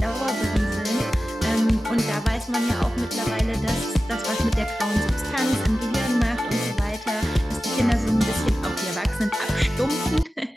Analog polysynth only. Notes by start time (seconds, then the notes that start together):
0.00 G3 D4 F4 A4
0.84 G3 D4 F4 A4
1.97 G3 D4 F4 A4
3.10 G3 D4 F4 A4
4.10 G3 D4 F4 A4
5.36 F3 C4 D4 A4
6.50 F3 C4 D4 A4
7.63 F3 C4 D4 A4
8.20 F3 C4 D4 A4
9.89 F3 B3 A4